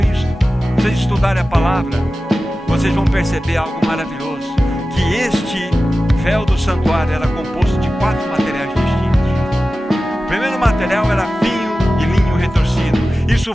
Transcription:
Already playing: fingered electric bass E1, fm electric piano F#3 G#3 B3 D#5, analog synth pad F#4 G#5
0.02 clean electric guitar G#3 D#4 E4 F#4, kick, closed hi-hat
0.24 closed hi-hat
0.41 fingered electric bass B1, kick, closed hi-hat
0.61 clean electric guitar G#3 D#4 E4 F#4, closed hi-hat
0.78 snare, closed hi-hat
0.99 closed hi-hat
1.16 muted clean electric guitar stroke, kick, closed hi-hat
1.36 closed hi-hat
1.53 fingered electric bass A1, fm electric piano E3 B3 C#4 G#4, clean electric guitar A3 B3 C#4 G#4, analog synth pad C#5 G#5 B5, kick, closed hi-hat
1.75 closed hi-hat
1.92 fingered electric bass E1, clean electric guitar A3 B3 C#4 G#4, closed hi-hat
2.13 closed hi-hat
2.30 snare, closed hi-hat
2.51 closed hi-hat
2.67 fingered electric bass A1, fm electric piano E3 B3 C#4, closed hi-hat
2.89 closed hi-hat
3.06 clean electric guitar A3 B3 C#4 A4, kick, closed hi-hat
3.26 closed hi-hat
3.43 fingered electric bass E1, closed hi-hat
3.65 clean electric guitar A3 B3 C#4 G#4, closed hi-hat
3.82 snare, closed hi-hat
4.04 closed hi-hat
4.20 muted clean electric guitar stroke, closed hi-hat
4.41 closed hi-hat
4.57 fm electric piano E3 B3 C#4 G#4, clean electric guitar A3 B3 C#4 G#4, kick, closed hi-hat
4.78 closed hi-hat
4.96 fingered electric bass E1, clean electric guitar A3 B3 C#4 G#4, closed hi-hat
5.17 closed hi-hat
5.34 snare, closed hi-hat
5.54 closed hi-hat
5.70 fingered electric bass A1, fm electric piano E3 B3 C#4 G#4, kick, closed hi-hat
5.92 closed hi-hat
6.09 clean electric guitar A3 B3 C#4 G#4, kick, closed hi-hat
6.31 closed hi-hat
6.47 fingered electric bass E1, kick, closed hi-hat
6.68 clean electric guitar A3 B3 C#4 F#4, closed hi-hat
6.85 tenor saxophone B3, snare, closed hi-hat
7.07 closed hi-hat
7.23 clean electric guitar G#3 D#4 E4 F#4, analog synth pad F#4 D#5 G#5, kick, closed hi-hat
7.44 closed hi-hat
7.60 fingered electric bass E1, fm electric piano F#3 G#3 B3 D#5, tenor saxophone C#4, kick, closed hi-hat
7.83 closed hi-hat
7.99 fingered electric bass B1, clean electric guitar G#3 D#4 E4 F#4, closed hi-hat
8.20 closed hi-hat
8.37 snare, closed hi-hat
8.59 closed hi-hat
8.75 fingered electric bass E1, fm electric piano F#3 G#3 B3 D#5, tenor saxophone E4, closed hi-hat
8.97 closed hi-hat
9.13 clean electric guitar G#3 D#4 E4 F#4, tenor saxophone C#4, kick, closed hi-hat
9.35 closed hi-hat
9.52 fingered electric bass B1, closed hi-hat
9.72 clean electric guitar G#3 D#4 E4 F#4, closed hi-hat
9.90 tenor saxophone D#4, snare, closed hi-hat
10.11 closed hi-hat
10.28 muted clean electric guitar stroke, closed hi-hat
10.49 closed hi-hat
10.65 fm electric piano F#3 G#3 B3 D#5, clean electric guitar G#3 D#4 E4 F#4, tenor saxophone E4, kick, closed hi-hat
10.87 closed hi-hat
11.03 fingered electric bass B1, clean electric guitar G#3 D#4 E4 F#4, closed hi-hat
11.24 closed hi-hat
11.42 snare, closed hi-hat
11.62 closed hi-hat
11.78 fingered electric bass E1, fm electric piano F#3 G#3 B3 D#5, kick, closed hi-hat
12.00 closed hi-hat
12.17 clean electric guitar G#3 D#4 E4 F#4, kick, closed hi-hat
12.39 closed hi-hat
12.56 fingered electric bass B1, kick, closed hi-hat
12.76 clean electric guitar G#3 D#4 E4 G#4, snare, closed hi-hat
12.94 fingered electric bass E1, snare, closed hi-hat
13.15 closed hi-hat
13.31 muted clean electric guitar stroke, kick, closed hi-hat

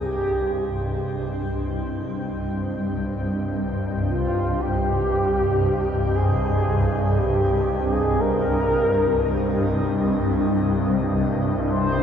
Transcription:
Already playing: synth drone C2 G2, analog synth pad C4 C5 D#5 G5
0.05 soft synth lead G4
4.10 soft synth lead F4
4.61 soft synth lead G4
6.15 soft synth lead G#4
7.18 soft synth lead G4
7.92 soft synth lead G#4
8.20 soft synth lead A#4
11.70 soft synth lead C5

